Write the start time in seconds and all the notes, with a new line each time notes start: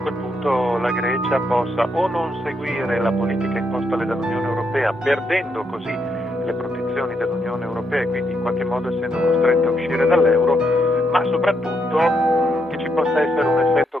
Already playing: B1 F#2 D#4 F#4 B4 F#5 A5 B5
0.15 D#4
0.33 F#4
0.51 A5
0.69 F#4
0.88 A4 D#6
1.05 D#4
1.23 B1 B5
1.42 F#2
1.59 D#4
1.80 F#4
1.96 A5
2.12 F#4
2.32 A4
2.50 D#4
2.66 C2 D5
2.85 G2
3.02 E4
3.23 G4
3.40 E4 E5
3.57 G4
3.78 E4
3.99 E3
4.22 A1 A5
4.42 A2
4.62 C4
4.82 F#4
5.01 C4 F#5
5.22 F#4
5.43 C4
5.64 F#3
5.85 B1 E5
6.05 F#2
6.27 B3
6.49 F#4
6.69 B3 D#5
6.89 F#4
7.10 B3
7.32 F#3
7.53 B1
7.73 F#2
7.93 B3
8.12 F#4
8.34 B3
8.56 F#4
8.77 B3
8.97 F#3
9.11 E1 E2 B4 E5
9.34 B3
9.53 C4
9.71 B3
9.89 E3 B4 D5
10.07 B3
10.24 E4
10.43 B3
10.59 B1 B4 D#5
10.75 B3
10.93 C4
11.10 B3
11.24 F#3
11.44 B3
11.64 F#4 D#5 F#5
11.82 B3
11.99 E1 E2 E5 G5
12.19 B3
12.36 C4
12.55 B3
12.71 E3
12.87 B3
13.04 E4 F#5 A5
13.23 B3
13.41 B2 E5 G5
13.57 B3
13.78 C4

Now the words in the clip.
quel punto la Grecia possa o non seguire la politica impostale dall'Unione Europea, perdendo così le protezioni dell'Unione Europea e quindi in qualche modo essendo costretta a uscire dall'euro, ma soprattutto mh, che ci possa essere un effetto